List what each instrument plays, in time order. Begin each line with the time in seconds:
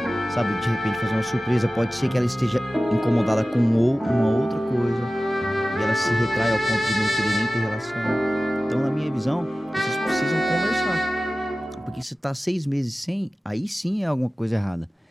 Already playing: saxophone section G5
0.00 upright bass G1, grand piano A#3 D4
0.05 saxophone section F3 A#3 A4, grand piano F4, muted trumpet A4
0.10 grand piano A4
2.04 upright bass C2, saxophone section C3 A#3 C4 G#4
2.74 grand piano A#3 D#4 E4 G#4
3.75 upright bass E2
4.00 grand piano A3 D4
4.04 upright bass F2, saxophone section A3 D4 G4, grand piano E5
4.10 grand piano G4
4.75 muted trumpet G4
5.40 upright bass G2
5.72 upright bass F#2
5.77 muted trumpet A4
6.04 upright bass C2, grand piano F4 A4
7.06 upright bass A#1
7.77 muted trumpet F4
8.04 upright bass A1, saxophone section D#3 A3 C4, grand piano A3 C4 D#4
8.09 grand piano G4
9.74 muted trumpet G4
10.01 grand piano A3
10.05 upright bass D2, saxophone section D3 F#4, grand piano C4 E4, muted trumpet F#4
10.12 grand piano F#4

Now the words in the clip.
Sabe, de repente fazer uma surpresa. Pode ser que ela esteja incomodada com uma outra coisa. E ela se retrai ao ponto de não querer nem ter relação. Então, na minha visão, vocês precisam conversar. Porque se tá seis meses sem, aí sim é alguma coisa errada.